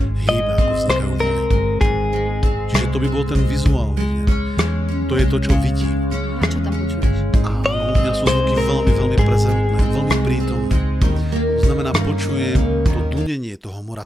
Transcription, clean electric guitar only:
0.29 D#5
0.90 C5
1.20 A#4
1.81 G#4
7.66 D#5
8.27 C5
8.57 A#4
9.19 G#4

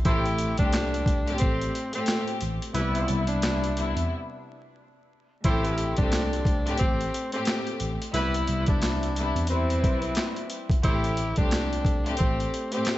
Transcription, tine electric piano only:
0.05 A1
0.59 C2
1.42 A1
2.41 A1
2.75 C2
3.09 C2
3.96 E2
5.45 A1
5.98 C2
6.81 A1
7.81 A1
8.14 C2
8.48 C2
9.36 E2
9.84 B1
10.84 A1
11.38 C2
12.20 A1

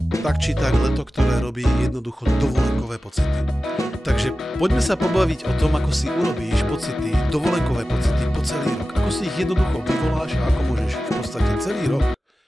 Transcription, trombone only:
0.73 G#4
1.19 G#4
1.65 G#4
2.27 G#4
2.58 G#4
3.64 E4
3.79 F#4
4.10 G#4
4.71 F#4
5.00 E4
6.07 E4
6.23 F#4
6.52 G#4
7.13 F#4
7.45 E4
8.50 E4
8.65 F#4
8.96 G#4
9.58 F#4
9.89 E4
10.94 E4
11.11 F#4
11.41 G#4
12.02 F#4

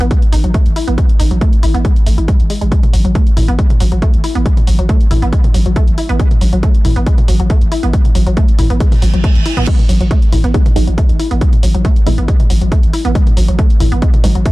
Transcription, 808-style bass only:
0.01 G#1
0.33 G#1
0.44 G#1
0.66 G#1
0.88 G#1
1.20 G#1
1.31 G#1
1.63 G#1
1.75 G#1
2.06 G#1
2.18 G#1
2.40 G#1
2.61 G#1
2.93 G#1
3.05 G#1
3.37 G#1
3.48 G#1
3.80 G#1
3.92 G#1
4.14 G#1
4.35 G#1
4.67 G#1
4.79 G#1
5.11 G#1
5.22 G#1
5.54 G#1
5.66 G#1
5.88 G#1
6.09 G#1
6.41 G#1
6.53 G#1
6.85 G#1
6.96 G#1
7.28 G#1
7.40 G#1
7.61 G#1
7.83 G#1
8.15 G#1
8.27 G#1
8.59 G#1
8.70 G#1
9.02 G#1
9.14 G#1
9.35 G#1
9.57 G#1
9.89 G#1
10.01 G#1
10.33 G#1
10.44 G#1
10.76 G#1
10.88 G#1
11.09 G#1
11.31 G#1
11.63 G#1
11.74 G#1
12.07 G#1
12.18 G#1
12.50 G#1
12.62 G#1
12.83 G#1
13.05 G#1
13.37 G#1
13.48 G#1
13.80 G#1
13.92 G#1
14.24 G#1
14.35 G#1

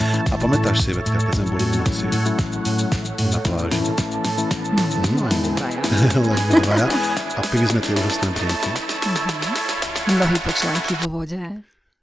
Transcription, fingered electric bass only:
0.00 A2
0.26 A1
0.53 A2
0.80 A1
1.06 A2
1.33 A1
1.59 A2
1.86 A1
2.12 A2
2.39 A1
2.65 A2
2.92 A1
3.18 A2
3.45 A1
3.71 A2
3.98 A1
4.24 A2
4.51 A1
4.77 A2
5.04 A1
5.31 G#2
5.84 G#2
6.11 G#1
6.37 G#2
6.63 G#1
6.90 G#2
7.17 G#1
7.43 G#2
7.70 A1
7.96 A2
8.23 A1
8.49 A2
8.76 A1
9.02 A2
9.29 A1
9.55 A2
9.82 A1
10.09 A2
10.36 A1
10.62 A2
10.88 A1

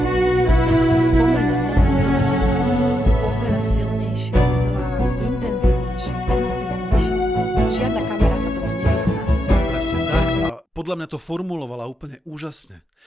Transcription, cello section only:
0.05 F#4
0.49 E4
1.13 E4
1.35 D4
1.77 C#4
2.62 B3
3.06 B3
3.49 A3
4.34 B2
4.78 B2
4.99 B2
5.21 B2
5.42 B2
5.64 B2
6.07 B2
6.28 B2
6.48 B2
6.70 B2
6.91 A2
7.35 A2
7.57 A2
7.79 A2
8.00 A2
8.21 A2
8.64 A2
8.85 A2
9.08 A2
9.28 A2
9.51 E2
9.93 E2
10.14 E2
10.36 E2

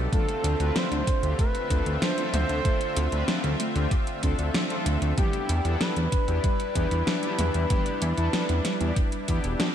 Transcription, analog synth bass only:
0.44 D2
0.60 D2
0.91 D2
1.23 D2
1.70 D2
1.86 D2
2.33 D2
2.49 D2
2.97 D2
3.12 D2
3.44 D2
3.76 D2
4.23 D2
4.39 D2
4.86 D2
5.02 D2
5.49 E2
5.65 E2
5.97 E2
6.28 E2
6.76 E2
6.91 E2
7.39 E2
7.55 E2
8.02 E2
8.18 E2
8.49 E2
8.81 E2
9.28 E2
9.44 E1

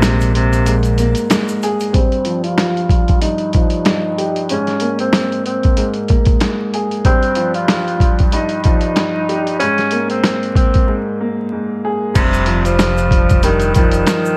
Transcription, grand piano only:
Already playing: G#2 A#3
0.66 G#2
0.99 A#3
1.31 G#2
1.63 G#4
1.95 G2
2.25 F3
3.22 G2
3.55 F3
3.85 G2
4.18 G4
4.51 G#2
4.81 A#3
5.77 G#2
6.10 A#3
6.41 G#2
6.74 G#4
7.05 G2
7.36 F3
8.33 G2
8.66 F3
8.95 G2
9.29 G4
9.62 G#2
9.92 A#3
10.88 G#2
11.21 A#3
11.52 G#2
11.85 G#4
12.16 G2
12.47 F3
13.43 G2
13.77 F3
14.06 G2

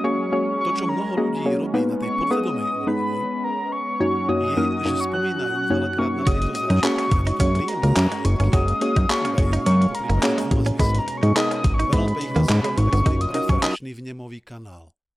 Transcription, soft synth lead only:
0.04 C#6
0.61 C#6
0.89 A#5
2.02 C#6
2.31 D#6
2.87 B5
3.44 A#5
3.72 C#6
4.29 D#6
5.00 C#6
5.13 F#6
5.98 C#6
6.27 D#6
6.55 D#6
6.83 C#6
7.40 C#6
7.68 A#5
8.25 C#6
8.53 D#6
8.81 D#6
9.10 C#6
9.66 C#6
9.94 A#5
10.80 B5
10.98 A#5
11.17 C#6
11.36 D#6
11.55 D#6
11.74 C#6
11.93 B5
12.78 C#6
13.21 D#6
13.49 C#6
13.63 D#6

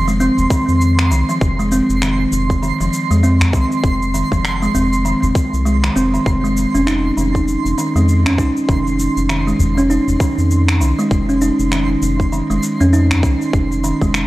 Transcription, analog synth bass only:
Already playing: F1
0.38 F1
0.68 F2
1.11 C2
1.41 F1
1.89 F1
2.32 F1
2.80 F1
3.11 F2
3.53 C2
3.84 F1
4.32 F1
4.75 F1
5.23 F1
5.53 C2
5.96 F1
6.26 F1
6.74 F1
7.17 F1
7.65 F1
7.95 F2
8.38 C2
8.69 F1
9.17 F1
9.60 F1
10.08 F1
10.38 F2
10.81 C2
11.11 F1
11.59 F1
12.02 F1
12.50 F1
12.81 F2
13.23 C2
13.53 F1
14.02 F1

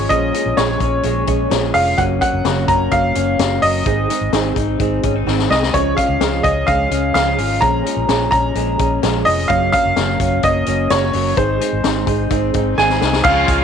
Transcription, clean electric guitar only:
Already playing: C#3 F3 G#3 C#4
0.11 A#2 C#4
0.34 F3
0.58 G#3
0.81 C#4
1.04 G#3
1.28 C#4
1.51 G#3
1.75 F3
1.99 F#2 C#4
2.22 F#3
2.45 A#3
2.69 C#4
2.93 A#3
3.16 C#4
3.40 A#3
3.63 F#3
3.86 G#2 D#4
4.10 G#3
4.33 C4
4.57 D#4
4.80 C4
5.04 C#4
5.16 D#4
5.27 C4
5.51 G#3
5.74 C#3 C#4
5.97 F3
6.21 G#3
6.44 C#4
6.67 G#3
6.91 C#4
7.15 G#3
7.38 F3
7.62 A#2 C#4
7.85 F3
8.09 G#3
8.32 C#4
8.56 G#3
8.80 C#4
9.03 G#3
9.26 F3
9.50 F#2 C#4
9.73 F#3
9.97 A#3
10.20 C#4
10.43 A#3
10.67 C#4
10.90 A#3
11.14 F#3
11.37 G#2 D#4
11.61 G#3
11.84 C4
12.08 D#4
12.31 C4
12.55 D#4
12.78 C4
13.02 G#3
13.25 C#3 F4
13.49 G#3

